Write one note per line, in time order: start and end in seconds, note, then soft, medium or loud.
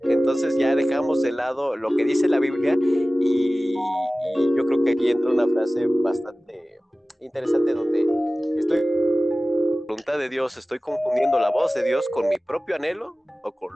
0.00 0.26 C#4 medium
0.00 0.27 F4 medium
0.00 0.21 A#4 medium
0.05 0.27 G#4 medium
0.05 0.27 C5 loud
0.34 1.19 C#4 medium
0.34 1.19 F4 medium
0.34 1.20 G#4 medium
0.34 1.20 C5 medium
1.88 2.41 D4 medium
1.88 2.41 F4 medium
1.88 2.42 F#4 medium
1.88 2.42 G#4 loud
2.50 2.73 C#4 medium
2.50 2.74 F4 medium
2.50 2.74 F#4 medium
2.50 2.75 A#4 medium
2.81 3.66 C#4 medium
2.81 3.66 F4 medium
2.81 3.67 F#4 medium
2.81 2.91 A4 medium
2.90 3.71 A#4 medium
3.75 3.92 F#5 medium
3.75 3.93 A#5 medium
3.94 4.05 D#5 medium
3.94 4.06 F#5 medium
4.06 4.23 D#5 medium
4.24 4.37 A#4 soft
4.24 4.54 C#5 medium
4.35 4.88 C#4 loud
4.35 4.88 F4 medium
4.35 4.89 G4 medium
4.35 4.89 A#4 loud
4.97 5.21 C4 medium
4.97 5.21 D#4 medium
4.97 5.21 F4 medium
4.97 5.22 F#4 medium
4.97 5.22 A#4 medium
5.28 6.13 C4 medium
5.28 6.13 D#4 medium
5.28 6.14 F4 medium
5.28 6.14 F#4 medium
5.28 6.15 A#4 medium
7.45 7.68 D#4 medium
7.45 7.69 F4 medium
7.45 7.69 G#4 medium
7.45 7.69 A#4 medium
7.76 8.61 D#4 medium
7.76 8.08 F4 medium
7.76 8.08 G#4 medium
7.76 8.09 A#4 medium
8.08 8.25 C#5 medium
8.08 8.26 F5 medium
8.26 8.38 A#4 medium
8.26 8.38 C#5 medium
8.39 8.57 A#4 medium
8.57 8.68 F4 medium
8.57 8.69 G#4 medium
8.68 9.69 D#4 medium
8.68 9.70 F4 medium
8.68 9.70 G#4 medium
8.68 9.71 C5 loud
10.87 11.16 D#5 medium
11.18 11.39 F5 loud
11.39 11.58 D#5 medium
11.59 11.80 C#5 medium
11.80 12.01 C5 medium
12.00 12.21 A#4 medium
12.21 12.36 D5 medium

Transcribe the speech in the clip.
Entonces ya dejamos de lado lo que dice la Biblia y, yo creo que aquí entra una frase bastante interesante donde estoy voluntad de Dios, estoy confundiendo la voz de Dios con mi propio anhelo o con